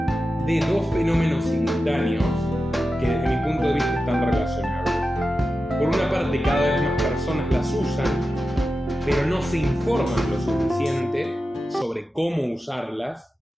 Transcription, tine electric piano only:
0.08 A5
2.74 D5
2.92 E5
3.09 F5
3.26 G5
3.43 F5
3.62 G5
3.80 G5
3.96 A5
4.14 G5
4.32 F5
4.64 A5
4.86 A5
5.03 G5
5.22 F5
5.71 E5
5.93 D5
6.11 C5
10.48 E4
10.70 F4
11.74 G4

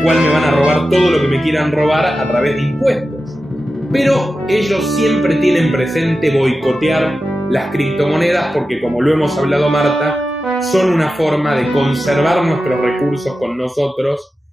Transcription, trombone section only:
0.06 C3
0.62 C3
0.88 G2
1.32 E2
1.55 E2
1.76 A2
3.90 E3
4.13 F#3
4.34 F#3
4.76 D4
5.58 B3
5.99 A3
6.38 F#3
6.60 A3
6.79 C4
7.20 G3
7.60 G3
8.80 E3
9.02 F#3
9.20 F#3
9.63 D4
10.43 B3
10.82 A3
11.22 F#3
11.43 A3
11.62 B3
12.03 F#3
12.42 F#3

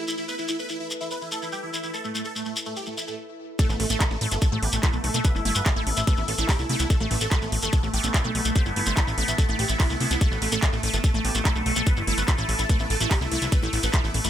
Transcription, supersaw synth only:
0.07 E4
0.18 E4
0.28 B4
0.38 E4
0.49 E4
0.59 B4
0.70 E4
0.80 E4
1.00 E4
1.11 B4
1.21 E4
1.31 A4
1.42 E4
1.52 G4
1.63 E4
1.73 E4
1.83 E4
1.94 A4
2.04 A3
2.14 A3
2.25 A4
2.35 A3
2.45 A3
2.66 A3
2.76 G4
2.87 A3
2.97 E4
3.07 A3
3.59 A4
3.69 A3
3.80 A3
3.90 A4
4.00 A3
4.11 A3
4.32 A3
4.42 A4
4.52 A3
4.62 G4
4.73 A3
4.83 E4
4.94 A3
5.04 A3
5.14 A3
5.25 B4
5.35 E4
5.45 E4
5.56 B4
5.66 E4
5.76 E4
5.97 E4
6.07 B4
6.18 E4
6.28 A4
6.38 E4
6.49 G4
6.59 E4
6.69 E4
6.80 E4
6.90 A4
7.00 A3
7.11 A3
7.21 A4
7.32 A3
7.42 A3
7.63 A3
7.73 A4
7.83 A3
7.94 G4
8.04 A3
8.14 E4
8.25 A3
8.35 A3
8.45 A3
8.56 C5
8.66 E4
8.76 E4
8.87 C5
8.97 E4
9.07 E4
9.28 E4
9.38 A4
9.49 E4
9.59 G4
9.69 E4
9.80 E4
9.90 E4
10.00 E4
10.11 E4
10.21 A4
10.32 A3
10.42 A3
10.52 A4
10.63 A3
10.73 A3
10.94 A3
11.04 A4
11.14 A3
11.25 G4
11.35 A3
11.45 E4
11.56 A3
11.66 A3
11.76 A3
11.87 B4
11.97 E4
12.07 E4
12.18 B4
12.28 E4
12.38 E4
12.59 E4
12.69 B4
12.80 E4
12.90 A4
13.00 E4
13.11 G4
13.21 E4
13.31 E4
13.42 E4
13.52 B4
13.63 E4
13.73 E4
13.83 B4
13.94 E4
14.04 E4
14.25 E4

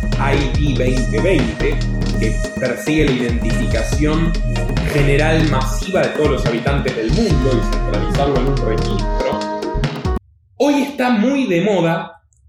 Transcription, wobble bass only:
0.03 D#1
0.54 D#1
1.29 D#1
1.39 A#1
1.60 D#1
2.98 D#1
3.41 D#1
3.92 D#1
4.67 D#1
4.77 A#1
4.98 D#1
6.36 D#1
7.09 F#1
7.30 D#1
8.05 D#1
8.15 A#1
8.36 D#1
9.74 D#1

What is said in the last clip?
ID 2020, que persigue la identificación general masiva de todos los habitantes del mundo y centralizarlo en un registro. Hoy está muy de moda